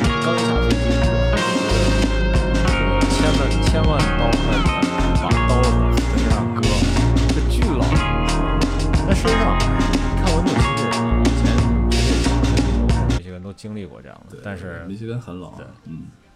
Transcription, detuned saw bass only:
X:1
M:4/4
L:1/16
Q:1/4=91
K:Bbm
V:1 name="Detuned saw bass" clef=bass
z3 B,,,4- B,,, z2 A,,,6 | G,,,3 A,,,4- A,,, E,,,4 z2 F,,, z | B,,,6 z2 F,,,2 B,,,6 | E,,,3 F,,,4- F,,, F,,,3 E,,,2 F,,,2 z |
z3 B,,,6- B,,, B,,,6 |]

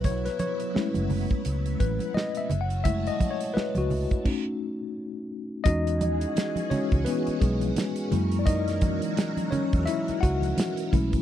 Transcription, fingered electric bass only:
X:1
M:4/4
L:1/16
Q:"Swing 16ths" 1/4=86
K:E
V:1 name="Fingered electric bass" clef=bass
B,,,2 z3 F,,,2 z C,,2 A,,, z3 F,,,2- | F,,,2 z3 C,,2 z8 z | E,,4 z3 C,, z2 B,,,2 z2 F,,2- | F,,4 z3 E,, z2 C,,2 z2 B,,,2 |]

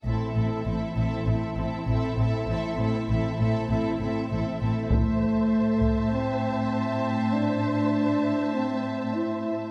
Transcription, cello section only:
X:1
M:4/4
L:1/8
Q:1/4=99
K:Am
V:1 name="Cello section" clef=bass
A,, A,, A,, A,, A,, A,, A,, A,, | A,, A,, A,, A,, A,, A,, A,, A,, | A,,8- | A,,8 |]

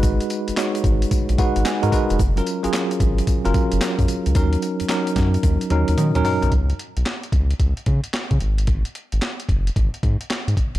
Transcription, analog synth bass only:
X:1
M:4/4
L:1/16
Q:"Swing 16ths" 1/4=111
K:Ebm
V:1 name="Analog synth bass" clef=bass
A,,,2 z A,,, z2 A,,,2 z B,,, z A,,, z A,, z F,,, | G,,,2 z A,,, z2 A,,,2 z G,,, z G,,, z G,, z D,, | E,,2 z G,, z2 G,,2 E,, z E,, E,, E, E,, z C,, | ^C,,2 z =B,,, z2 C,,2 C,, z ^C, z2 C, A,,,2- |
A,,,2 z A,,, z2 G,,,2 A,,, z A,, z2 A,, z F,,, |]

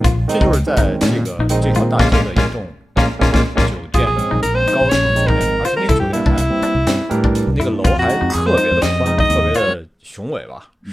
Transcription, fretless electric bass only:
X:1
M:4/4
L:1/16
Q:1/4=123
K:Bbm
V:1 name="Fretless electric bass" clef=bass
B,,,2 z D,,2 z A,,, z B,,2 z B,,,3 B,,2 | B,,, B,,, z B,,, z4 B,,, z B,,, B,,, z B,,, z2 | B,,, B,,, z B,,, B,,,2 z B,,, B,,,4 A,,,2 z2 | C,, =G,, z C,, C,, z2 C,, G,, z =A,,3 C,, G,, z |
F,, F,, z F,, F,,2 z F,, F,,4 E,,2 z2 |]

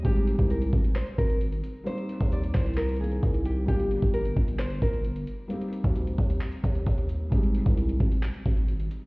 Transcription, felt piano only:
X:1
M:4/4
L:1/8
Q:1/4=132
K:Ablyd
V:1 name="Felt piano"
[G,A,CEG]8 | [G,B,CEG]4- [G,B,CEG] [E,B,CEB]3 | [G,B,DFG]8 | [G,B,CEG]8 |
[G,A,CEG]8 |]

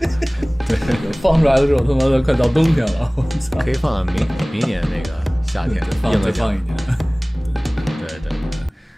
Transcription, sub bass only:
X:1
M:4/4
L:1/16
Q:"Swing 16ths" 1/4=138
K:Bbm
V:1 name="Sub bass" clef=bass
B,,,4 B,,,4 z3 F,,,4 D,, | B,,,4 B,,,4 B,,, z B,,,6 | B,,,4 B,,,4 z3 F,,,4 D,, | B,,,4 B,,,4 B,,, z B,,,6 |
B,,,4 B,,,4 z3 F,,,4 D,, |]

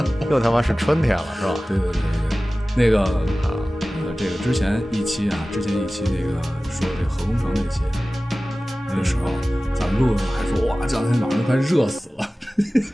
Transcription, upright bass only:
X:1
M:4/4
L:1/16
Q:"Swing 16ths" 1/4=80
K:Bbm
V:1 name="Upright bass" clef=bass
A,,,3 E,,6- E,, A,,,6 | A,,,3 E,,4- E,, E,,8 | B,,,3 F,,,6- F,,, B,,,6 | B,,,3 F,,,6- F,,, z6 |]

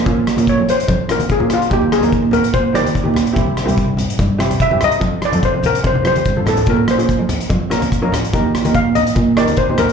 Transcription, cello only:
X:1
M:4/4
L:1/16
Q:"Swing 16ths" 1/4=145
K:Eb
V:1 name="Cello" clef=bass
B,,3 B,,2 F,,3 F,,2 B,,3 B,,3 | E,,3 E,,2 B,,3 B,,2 E,3 B,,3 | C,,3 C,,2 G,,3 G,,2 C,3 G,,3 | F,,3 F,,2 C,3 C,2 F,,2 G,,2 =A,,2 |
B,,3 B,,2 F,,3 F,,2 B,,3 F,,3 | E,,3 E,,2 B,,3 B,,2 E,3 B,,3 |]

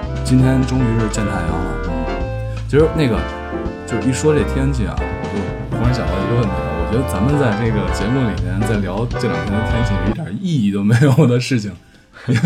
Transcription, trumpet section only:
X:1
M:4/4
L:1/8
Q:"Swing" 1/4=165
K:Dm
V:1 name="Trumpet section"
z4 z [=Bcde] z2 | z3 [GA^cf] z4 | z [FAcd]3 z [FAcf] z2 | [GBc_e]3 z4 z |
[Acde]3 z4 z | z [Aceg] z [Acd^f]3 z [G=Bdf] | z3 [G=Bd^f] z4 |]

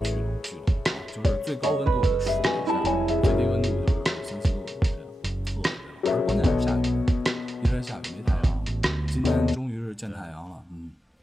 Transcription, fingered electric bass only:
X:1
M:4/4
L:1/16
Q:"Swing 16ths" 1/4=75
K:Alyd
V:1 name="Fingered electric bass" clef=bass
A,,,2 z8 F,,,2 z2 =F,,,2 | F,,,3 z6 z F,,,2 z3 ^A,,, | B,,,3 z6 z G,,, A,,, =D,,2 ^D,,2 |]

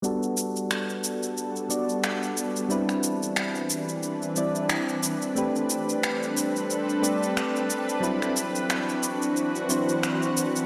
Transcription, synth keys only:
X:1
M:4/4
L:1/16
Q:"Swing 16ths" 1/4=90
K:G
V:1 name="Synth keys"
[G,B,DFA]8- [G,B,DFA]2 [G,B,DFd] z4 z | [G,CDEB]8- [G,CDEB]2 [G,CDEd] z4 z | [A,CDGB]8- [A,CDGB]2 [A,CDGd] z4 z | [F,CDEB]8- [F,CDEB]2 [F,CDEc]2 z4 |]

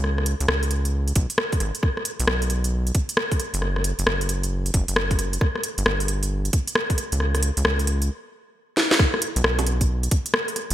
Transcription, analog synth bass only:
X:1
M:4/4
L:1/16
Q:"Swing 16ths" 1/4=134
K:C#phr
V:1 name="Analog synth bass" clef=bass
C,,3 C,, C,,6 B,,, z3 G,,, z | z3 B,,, B,,,6 z4 z F,,,- | F,,,3 F,,, F,,,6 F,,, F,,,4- F,,, | z3 =G,,, G,,,6 z4 z C,,- |
C,,3 C,, C,,4 z8 | z3 B,,, B,,,6 z4 z F,,, |]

